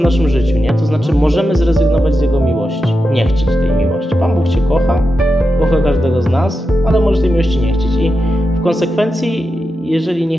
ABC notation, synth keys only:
X:1
M:4/4
L:1/8
Q:1/4=140
K:Am
V:1 name="Synth keys"
[E,CA]8- | [E,CA]8 | [F,CA]8- | [F,CA]8 |
[E,CA]8- | [E,CA]8 |]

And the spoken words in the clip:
naszym życiu, nie? To znaczy możemy zrezygnować z Jego miłości, nie chcieć tej miłości. Pan Bóg Cię kocha, kocha każdego z nas, ale może tej miłości nie chcieć. I w konsekwencji, jeżeli nie